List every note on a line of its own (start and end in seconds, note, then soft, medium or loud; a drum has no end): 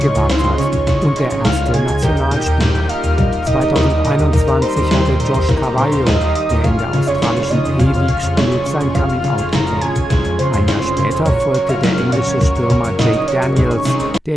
0.00 0.27 C#3 medium
0.00 1.99 F3 medium
0.00 1.99 G#3 medium
0.00 0.12 C#4 medium
0.00 2.00 D#4 medium
0.00 0.12 F4 medium
0.00 0.12 G#4 medium
0.00 0.25 C#5 loud
0.00 0.12 C#5 medium
0.00 0.25 C#6 loud
0.00 closed hi-hat medium
0.15 0.26 C#2 medium
0.15 0.26 C#4 medium
0.15 0.26 F4 medium
0.15 0.26 G#4 medium
0.15 0.26 C#5 medium
0.15 closed hi-hat soft
0.15 shaker medium
0.29 0.40 C#2 loud
0.29 0.55 C#4 medium
0.29 0.47 C#4 medium
0.29 0.55 F4 medium
0.29 0.55 G#4 medium
0.29 0.60 C5 loud
0.29 0.55 F5 medium
0.29 0.60 C6 loud
0.29 snare loud
0.29 closed hi-hat medium
0.29 shaker medium
0.44 0.55 C#2 medium
0.44 closed hi-hat soft
0.44 shaker soft
0.58 0.76 C#3 medium
0.58 0.84 C#4 loud
0.58 0.84 F4 medium
0.58 0.84 G#4 medium
0.58 1.44 C#5 loud
0.58 0.84 C#5 loud
0.58 1.44 C#6 loud
0.58 closed hi-hat loud
0.73 0.84 C#2 medium
0.73 kick medium
0.73 closed hi-hat soft
0.73 shaker medium
0.87 0.98 G#1 loud
0.87 1.05 C#3 loud
0.87 1.13 C#4 medium
0.87 1.13 F4 medium
0.87 1.13 G#4 medium
0.87 1.13 C#5 medium
0.87 kick loud
0.87 snare medium
0.87 closed hi-hat medium
0.87 shaker soft
1.02 1.13 G#1 medium
1.02 closed hi-hat soft
1.02 shaker soft
1.16 1.27 C#4 medium
1.16 1.27 F4 medium
1.16 1.27 G#4 medium
1.16 1.27 C#5 medium
1.16 closed hi-hat medium
1.30 1.41 G#1 medium
1.30 1.41 C#4 medium
1.30 1.41 F4 medium
1.30 1.41 G#4 medium
1.30 1.41 C#5 medium
1.30 closed hi-hat soft
1.30 shaker medium
1.45 1.56 C#2 loud
1.45 1.55 G#3 loud
1.45 1.70 C#4 medium
1.45 1.70 F4 medium
1.45 1.70 G#4 medium
1.45 1.70 C#5 loud
1.45 1.72 F5 loud
1.45 1.72 F6 loud
1.45 snare loud
1.45 closed hi-hat medium
1.45 shaker soft
1.59 1.70 C#2 medium
1.59 closed hi-hat soft
1.59 shaker soft
1.73 2.00 C#3 medium
1.73 1.99 C#4 medium
1.73 1.99 F4 medium
1.73 1.99 G#4 medium
1.73 1.99 C#5 medium
1.73 2.04 G#5 loud
1.73 2.04 G#6 loud
1.73 closed hi-hat loud
1.88 1.99 C#2 medium
1.88 closed hi-hat soft
1.88 shaker medium
2.02 2.14 D#2 loud
2.02 6.60 D#3 medium
2.02 6.60 G3 medium
2.02 4.31 A#3 medium
2.02 2.20 A#3 medium
2.02 2.19 D#4 medium
2.02 2.19 G4 medium
2.02 2.19 A#4 medium
2.02 2.19 D#5 loud
2.02 2.90 G5 loud
2.02 2.90 G6 loud
2.02 kick loud
2.02 closed hi-hat medium
2.02 shaker soft
2.17 2.28 D#2 medium
2.17 closed hi-hat soft
2.17 shaker soft
2.31 2.49 A#2 medium
2.31 2.42 D#4 medium
2.31 2.42 G4 medium
2.31 2.42 A#4 medium
2.31 2.42 D#5 medium
2.31 closed hi-hat medium
2.46 2.57 D#2 medium
2.46 2.57 D#4 medium
2.46 2.57 G4 medium
2.46 2.57 A#4 medium
2.46 2.57 D#5 loud
2.46 closed hi-hat soft
2.46 shaker medium
2.60 2.71 D#2 loud
2.60 2.78 A#2 loud
2.60 2.86 D#4 medium
2.60 2.86 G4 medium
2.60 2.86 A#4 medium
2.60 2.86 G5 loud
2.60 snare loud
2.60 closed hi-hat medium
2.60 shaker soft
2.75 2.86 D#2 medium
2.75 closed hi-hat soft
2.75 shaker soft
2.88 3.15 D#4 loud
2.88 3.15 G4 loud
2.88 3.15 A#4 medium
2.88 3.15 D#5 loud
2.88 3.48 F5 loud
2.88 3.48 F6 loud
2.88 closed hi-hat loud
3.03 3.14 D#2 medium
3.03 closed hi-hat soft
3.03 shaker medium
3.18 3.29 A#1 loud
3.18 3.28 G3 loud
3.18 3.43 D#4 medium
3.18 3.43 G4 medium
3.18 3.43 A#4 medium
3.18 3.43 D#5 medium
3.18 kick loud
3.18 closed hi-hat medium
3.18 shaker soft
3.32 3.43 D#1 medium
3.32 closed hi-hat soft
3.32 shaker soft
3.46 3.73 A#2 medium
3.46 3.58 D#4 medium
3.46 3.58 G4 medium
3.46 3.58 A#4 medium
3.46 4.33 D#5 loud
3.46 3.58 D#5 loud
3.46 4.32 D#6 loud
3.46 kick medium
3.46 closed hi-hat medium
3.61 3.72 D#1 medium
3.61 3.72 D#4 medium
3.61 3.72 G4 medium
3.61 3.72 A#4 medium
3.61 3.72 D#5 medium
3.61 closed hi-hat soft
3.61 shaker medium
3.75 3.86 D#2 loud
3.75 3.93 A#3 medium
3.75 4.01 D#4 medium
3.75 4.01 G4 medium
3.75 4.01 A#4 medium
3.75 4.01 D#5 loud
3.75 snare loud
3.75 closed hi-hat medium
3.75 shaker soft
3.90 4.01 D#2 medium
3.90 closed hi-hat soft
3.90 shaker soft
4.04 4.22 A#2 medium
4.04 4.30 D#4 medium
4.04 4.30 G4 medium
4.04 4.30 A#4 medium
4.04 4.30 D#5 medium
4.04 closed hi-hat loud
4.19 4.30 D#2 medium
4.19 closed hi-hat soft
4.19 shaker medium
4.33 4.44 D#2 loud
4.33 4.51 A#2 loud
4.33 6.62 C4 medium
4.33 4.49 D#4 loud
4.33 4.49 G4 medium
4.33 4.63 A#4 loud
4.33 4.49 A#4 medium
4.33 4.49 D#5 loud
4.33 4.63 A#5 loud
4.33 kick loud
4.33 closed hi-hat medium
4.33 shaker soft
4.47 4.59 D#2 medium
4.47 closed hi-hat soft
4.47 shaker soft
4.62 4.73 D#4 medium
4.62 4.73 G4 medium
4.62 4.73 A#4 medium
4.62 5.50 C5 loud
4.62 4.73 D#5 medium
4.62 5.50 C6 loud
4.62 closed hi-hat medium
4.76 4.87 D#2 medium
4.76 4.88 D#4 medium
4.76 4.88 G4 medium
4.76 4.88 A#4 medium
4.76 4.88 D#5 medium
4.76 closed hi-hat soft
4.76 shaker medium
4.91 5.02 D#2 loud
4.91 5.01 G3 loud
4.91 5.16 D#4 medium
4.91 5.16 G4 medium
4.91 5.16 A#4 medium
4.91 5.16 G5 loud
4.91 snare loud
4.91 closed hi-hat medium
4.91 shaker soft
5.05 5.16 D#2 medium
5.05 closed hi-hat soft
5.05 shaker soft
5.20 5.46 A#2 medium
5.20 5.45 D#4 loud
5.20 5.45 G4 medium
5.20 5.45 A#4 medium
5.20 5.45 D#5 loud
5.20 closed hi-hat medium
5.34 5.45 D#2 medium
5.34 kick medium
5.34 closed hi-hat soft
5.34 shaker medium
5.48 5.60 A#1 loud
5.48 5.66 A#3 medium
5.48 5.74 D#4 medium
5.48 5.74 G4 medium
5.48 5.79 A#4 medium
5.48 5.74 A#4 medium
5.48 5.74 D#5 medium
5.48 5.79 A#5 loud
5.48 kick loud
5.48 snare medium
5.48 closed hi-hat medium
5.48 shaker soft
5.63 5.74 D#1 medium
5.63 closed hi-hat soft
5.63 shaker soft
5.77 5.95 A#2 medium
5.77 5.90 D#4 medium
5.77 5.90 G4 medium
5.77 5.90 A#4 medium
5.77 6.06 C5 medium
5.77 5.90 C#5 medium
5.77 6.06 C6 medium
5.77 closed hi-hat medium
5.92 6.03 D#1 medium
5.92 6.17 D#4 medium
5.92 6.17 G4 medium
5.92 6.17 A#4 medium
5.92 6.17 F5 medium
5.92 closed hi-hat soft
5.92 shaker medium
6.06 6.17 D#2 loud
6.06 6.24 A#2 loud
6.06 6.65 D#5 loud
6.06 6.65 D#6 loud
6.06 snare loud
6.06 closed hi-hat medium
6.06 shaker soft
6.21 6.32 D#2 medium
6.21 6.37 D#4 medium
6.21 6.37 G4 medium
6.21 6.37 A#4 medium
6.21 6.37 F5 loud
6.21 closed hi-hat soft
6.21 shaker soft
6.35 closed hi-hat loud
6.50 6.61 D#2 medium
6.50 6.62 D#4 medium
6.50 6.62 G4 medium
6.50 6.62 A#4 medium
6.50 6.62 D#5 loud
6.50 closed hi-hat soft
6.50 shaker medium
6.64 6.75 F1 loud
6.64 11.22 C#3 medium
6.64 11.22 F3 medium
6.64 6.75 G#3 loud
6.64 11.22 G#3 medium
6.64 6.80 C#4 medium
6.64 6.80 F4 medium
6.64 6.80 G#4 medium
6.64 6.80 C#5 loud
6.64 7.08 F5 loud
6.64 7.09 F6 loud
6.64 kick loud
6.64 closed hi-hat medium
6.64 shaker soft
6.78 6.89 F1 medium
6.78 closed hi-hat soft
6.78 shaker soft
6.93 7.19 C#3 medium
6.93 7.04 C#4 medium
6.93 7.04 F4 medium
6.93 7.04 G#4 medium
6.93 7.04 C#5 medium
6.93 closed hi-hat medium
7.07 7.18 F1 medium
7.07 7.18 C#4 medium
7.07 7.18 F4 medium
7.07 7.18 G#4 medium
7.07 7.51 C#5 loud
7.07 7.18 C#5 medium
7.07 7.52 C#6 medium
7.07 closed hi-hat soft
7.07 shaker medium
7.22 7.33 F1 loud
7.22 7.47 C#4 medium
7.22 7.39 C#4 medium
7.22 7.47 F4 medium
7.22 7.47 G#4 medium
7.22 7.47 F5 loud
7.22 snare loud
7.22 closed hi-hat medium
7.22 shaker soft
7.36 7.47 F1 medium
7.36 closed hi-hat soft
7.36 shaker soft
7.50 7.68 C#3 medium
7.50 7.76 C#4 loud
7.50 7.76 F4 medium
7.50 7.76 G#4 medium
7.50 7.76 C#5 loud
7.50 7.78 D#5 medium
7.50 7.79 D#6 medium
7.50 closed hi-hat medium
7.65 7.76 F1 medium
7.65 closed hi-hat soft
7.65 shaker medium
7.79 7.91 C2 loud
7.79 7.97 C#3 loud
7.79 8.05 C#4 medium
7.79 8.05 F4 medium
7.79 8.05 G#4 medium
7.79 8.05 C#5 medium
7.79 8.39 F5 loud
7.79 8.38 F6 loud
7.79 kick loud
7.79 closed hi-hat medium
7.79 shaker soft
7.94 8.05 F2 medium
7.94 closed hi-hat soft
7.94 shaker soft
8.08 8.19 C#4 medium
8.08 8.19 F4 medium
8.08 8.19 G#4 medium
8.08 8.19 C#5 medium
8.08 kick medium
8.08 closed hi-hat medium
8.23 8.34 F2 medium
8.23 8.34 C#4 medium
8.23 8.34 F4 medium
8.23 8.34 G#4 medium
8.23 8.34 C#5 medium
8.23 closed hi-hat soft
8.23 shaker medium
8.37 8.48 F1 loud
8.37 8.48 G#3 loud
8.37 8.63 C#4 medium
8.37 8.63 F4 medium
8.37 8.63 G#4 medium
8.37 8.63 C#5 loud
8.37 8.94 C#5 loud
8.37 8.94 C#6 loud
8.37 snare loud
8.37 closed hi-hat medium
8.37 shaker soft
8.52 8.63 F1 medium
8.52 closed hi-hat soft
8.52 shaker soft
8.66 8.92 C#3 medium
8.66 8.91 C#4 medium
8.66 8.91 F4 medium
8.66 8.91 G#4 medium
8.66 8.91 C#5 medium
8.66 closed hi-hat medium
8.81 8.91 F1 medium
8.81 closed hi-hat soft
8.81 shaker medium
8.94 9.06 F1 loud
8.94 9.11 C#4 loud
8.94 9.12 C#4 medium
8.94 9.11 F4 medium
8.94 9.11 G#4 medium
8.94 9.11 C#5 loud
8.94 9.54 F5 loud
8.94 9.54 F6 loud
8.94 kick loud
8.94 closed hi-hat medium
8.94 shaker medium
9.09 9.20 F1 medium
9.09 closed hi-hat soft
9.09 shaker soft
9.24 9.41 C#3 medium
9.24 9.35 C#4 medium
9.24 9.35 F4 medium
9.24 9.35 G#4 medium
9.24 9.35 C#5 medium
9.24 closed hi-hat medium
9.38 9.49 F1 medium
9.38 9.49 C#4 medium
9.38 9.49 F4 medium
9.38 9.49 G#4 medium
9.38 9.49 C#5 medium
9.38 closed hi-hat soft
9.38 shaker medium
9.52 9.64 F1 loud
9.52 9.70 C#3 loud
9.52 9.78 C#4 medium
9.52 9.78 F4 medium
9.52 9.78 G#4 medium
9.52 9.78 F5 loud
9.52 9.83 A#5 loud
9.52 9.83 A#6 loud
9.52 snare loud
9.52 closed hi-hat medium
9.52 shaker soft
9.67 9.78 F1 medium
9.67 closed hi-hat soft
9.67 shaker soft
9.81 10.07 C#4 loud
9.81 10.07 F4 medium
9.81 10.07 G#4 medium
9.81 10.07 C#5 loud
9.81 10.38 G#5 loud
9.81 10.38 G#6 loud
9.81 closed hi-hat medium
9.96 10.07 F1 medium
9.96 kick medium
9.96 closed hi-hat soft
9.96 shaker medium
10.10 10.21 C2 loud
10.10 10.21 G#3 loud
10.10 10.36 C#4 medium
10.10 10.36 F4 medium
10.10 10.36 G#4 medium
10.10 10.36 C#5 medium
10.10 kick loud
10.10 snare medium
10.10 closed hi-hat medium
10.10 shaker soft
10.25 10.36 F2 medium
10.25 closed hi-hat soft
10.25 shaker soft
10.39 10.65 C#3 medium
10.39 10.50 C#4 medium
10.39 10.50 F4 medium
10.39 10.50 G#4 medium
10.39 11.22 C5 loud
10.39 10.50 C#5 medium
10.39 11.22 C6 loud
10.39 closed hi-hat medium
10.54 10.65 F2 medium
10.54 10.65 C#4 medium
10.54 10.65 F4 medium
10.54 10.65 G#4 medium
10.54 10.65 C#5 medium
10.54 closed hi-hat soft
10.54 shaker medium
10.68 10.79 F1 loud
10.68 10.85 C#4 medium
10.68 10.93 C#4 medium
10.68 10.93 F4 medium
10.68 10.93 G#4 medium
10.68 10.93 C#5 loud
10.68 snare loud
10.68 closed hi-hat medium
10.68 shaker soft
10.83 10.94 F1 medium
10.83 closed hi-hat soft
10.83 shaker soft
10.97 11.14 C#3 medium
10.97 11.22 C#4 medium
10.97 11.22 F4 medium
10.97 11.22 G#4 medium
10.97 11.22 C#5 medium
10.97 closed hi-hat loud
11.11 11.22 F1 medium
11.11 closed hi-hat soft
11.11 shaker medium
11.25 11.37 F#1 loud
11.25 11.43 A#2 loud
11.25 13.54 C#3 medium
11.25 13.54 F#3 medium
11.25 13.54 A#3 medium
11.25 11.42 C#4 medium
11.25 11.42 F#4 medium
11.25 11.42 A#4 medium
11.25 11.70 C#5 loud
11.25 11.42 C#5 loud
11.25 11.70 C#6 loud
11.25 kick loud
11.25 closed hi-hat medium
11.25 shaker medium
11.40 11.51 F#1 medium
11.40 closed hi-hat soft
11.40 shaker soft
11.54 11.66 C#4 medium
11.54 11.66 F#4 medium
11.54 11.66 A#4 medium
11.54 11.66 C#5 medium
11.54 closed hi-hat medium
11.68 11.80 F#1 medium
11.68 11.80 C#4 medium
11.68 11.80 F#4 medium
11.68 11.80 A#4 medium
11.68 11.80 C#5 medium
11.68 12.14 F5 loud
11.68 12.13 F6 loud
11.68 closed hi-hat soft
11.68 shaker medium
11.83 11.94 F#1 loud
11.83 11.94 F#3 loud
11.83 12.09 C#4 medium
11.83 12.09 F#4 medium
11.83 12.09 A#4 medium
11.83 12.09 F#5 loud
11.83 snare loud
11.83 closed hi-hat medium
11.83 shaker medium
11.98 12.09 F#1 medium
11.98 closed hi-hat soft
11.98 shaker soft
12.12 12.38 A#2 medium
12.12 12.38 C#4 loud
12.12 12.38 F#4 medium
12.12 12.38 A#4 medium
12.12 12.98 C#5 loud
12.12 12.38 C#5 loud
12.12 12.98 C#6 loud
12.12 closed hi-hat medium
12.27 12.38 F#1 medium
12.27 closed hi-hat soft
12.27 shaker medium
12.41 12.52 C#2 loud
12.41 12.58 A#3 medium
12.41 12.67 C#4 medium
12.41 12.67 F#4 medium
12.41 12.67 A#4 medium
12.41 12.67 C#5 medium
12.41 kick loud
12.41 closed hi-hat medium
12.41 shaker soft
12.56 12.67 F#2 medium
12.56 closed hi-hat soft
12.56 shaker soft
12.70 12.87 A#2 medium
12.70 12.81 C#4 medium
12.70 12.81 F#4 medium
12.70 12.81 A#4 medium
12.70 12.81 C#5 medium
12.70 kick medium
12.70 closed hi-hat medium
12.84 12.95 F#2 medium
12.84 12.95 C#4 medium
12.84 12.95 F#4 medium
12.84 12.95 A#4 medium
12.84 12.95 C#5 medium
12.84 closed hi-hat soft
12.84 shaker medium
12.99 13.10 F#1 loud
12.99 13.16 A#2 loud
12.99 13.24 C#4 medium
12.99 13.24 F#4 medium
12.99 13.24 A#4 medium
12.99 13.24 C#5 loud
12.99 13.29 D#5 loud
12.99 13.29 D#6 loud
12.99 snare loud
12.99 closed hi-hat medium
12.99 shaker medium
13.13 13.24 F#1 medium
13.13 closed hi-hat soft
13.13 shaker soft
13.27 13.53 C#4 medium
13.27 13.53 F#4 medium
13.27 13.53 A#4 medium
13.27 14.18 C#5 loud
13.27 13.53 C#5 medium
13.27 14.18 C#6 loud
13.27 closed hi-hat medium
13.42 13.53 F#1 medium
13.42 closed hi-hat soft
13.42 shaker medium
13.56 13.67 G#1 loud
13.56 14.18 C3 medium
13.56 14.18 D#3 medium
13.56 13.67 G#3 loud
13.56 14.18 G#3 medium
13.56 13.72 G#3 loud
13.56 13.72 C4 medium
13.56 13.72 D#4 medium
13.56 13.72 G#4 loud
13.56 kick loud
13.56 closed hi-hat medium
13.56 shaker medium
13.71 13.82 G#1 medium
13.71 closed hi-hat soft
13.71 shaker soft
13.85 14.11 C3 medium
13.85 13.96 G#3 medium
13.85 13.96 C4 medium
13.85 13.96 D#4 medium
13.85 13.96 G#4 medium
13.85 snare medium
13.85 closed hi-hat medium
14.00 14.11 G#1 medium
14.00 14.11 G#3 medium
14.00 14.11 C4 medium
14.00 14.11 D#4 medium
14.00 14.11 G#4 medium
14.00 closed hi-hat soft
14.00 shaker medium
14.14 14.18 G#1 loud
14.14 14.18 G#3 medium
14.14 14.18 C4 medium
14.14 14.18 D#4 medium
14.14 14.18 C5 medium
14.14 snare loud
14.14 closed hi-hat medium
14.14 shaker medium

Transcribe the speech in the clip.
gewagt hat und der erste Nationalspieler. 2021 hatte Josh Cavallo, der in der australischen A-League spielt, sein Coming-out gegeben. Ein Jahr später folgte der englische Stürmer Jake Daniels, der